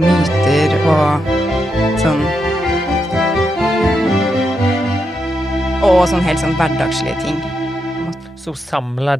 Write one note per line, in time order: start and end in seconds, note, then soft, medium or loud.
0.00 0.29 F2 medium
0.00 0.30 F3 medium
0.00 0.28 C5 medium
0.00 0.30 D5 medium
0.00 0.29 A5 medium
0.05 0.29 D4 medium
0.29 1.05 G2 soft
0.29 0.72 E3 soft
0.29 1.00 G4 medium
0.29 0.77 C5 soft
0.29 0.77 E5 soft
0.29 0.77 G5 soft
0.77 1.00 F3 soft
0.77 1.05 B4 soft
0.77 1.05 D5 soft
0.77 0.87 G5 soft
1.02 1.26 E3 soft
1.25 1.34 C2 soft
1.25 1.70 G3 soft
1.25 1.47 E4 medium
1.25 1.48 C5 soft
1.25 1.48 E5 soft
1.25 1.48 G5 soft
1.49 1.58 C2 soft
1.49 1.73 F4 medium
1.49 1.72 C5 soft
1.49 1.72 E5 soft
1.49 1.72 G5 soft
1.72 1.81 A1 soft
1.72 2.18 A3 soft
1.72 1.96 E4 medium
1.72 1.95 C5 soft
1.72 1.95 E5 soft
1.72 1.95 A5 soft
1.96 2.05 A1 soft
1.96 2.04 A4 medium
1.96 2.17 C5 soft
1.96 2.19 E5 soft
1.96 2.19 A5 soft
2.19 2.28 D2 soft
2.19 3.11 F3 soft
2.19 2.65 G4 medium
2.19 2.41 C5 soft
2.19 2.41 F5 soft
2.19 2.41 A5 soft
2.42 2.51 D2 soft
2.42 2.65 C5 soft
2.42 2.65 F5 soft
2.42 2.65 A5 soft
2.65 2.74 D2 soft
2.65 2.88 F4 medium
2.65 2.85 B4 soft
2.65 2.85 G5 soft
2.65 2.88 G5 soft
2.87 2.97 D2 soft
2.87 2.97 D4 medium
2.87 3.10 B4 soft
2.87 3.08 G5 soft
2.87 3.10 G5 soft
3.10 3.20 E2 medium
3.10 3.57 G3 medium
3.10 3.34 E4 medium
3.10 3.32 C5 soft
3.10 3.33 G5 soft
3.10 3.34 G5 soft
3.33 3.44 E2 medium
3.33 3.43 G4 medium
3.33 3.57 C5 soft
3.33 3.57 G5 soft
3.33 3.58 G5 soft
3.57 3.67 D2 medium
3.57 4.06 A3 medium
3.57 3.82 F4 medium
3.57 3.80 A4 soft
3.57 3.81 F5 soft
3.57 3.81 A5 soft
3.82 3.91 D2 soft
3.82 4.07 E4 medium
3.82 4.06 A4 soft
3.82 4.06 F5 soft
3.82 4.06 A5 soft
4.06 4.15 G2 medium
4.06 4.58 G3 medium
4.06 4.32 D4 medium
4.06 4.31 C5 soft
4.06 4.31 E5 soft
4.06 4.31 G5 soft
4.32 4.40 G2 medium
4.32 4.58 C4 medium
4.32 4.57 C5 soft
4.32 4.57 E5 soft
4.32 4.57 G5 soft
4.58 4.66 G2 soft
4.58 4.84 B3 medium
4.58 5.10 D4 medium
4.58 4.84 B4 soft
4.58 4.84 F5 soft
4.58 4.83 G5 soft
4.84 4.92 G2 soft
4.84 5.11 B4 soft
4.84 5.11 F5 soft
4.84 5.10 G5 soft
5.11 7.98 C2 soft
5.11 7.98 E4 soft
5.11 7.98 E4 medium
5.11 7.99 E5 soft
5.11 7.98 G5 soft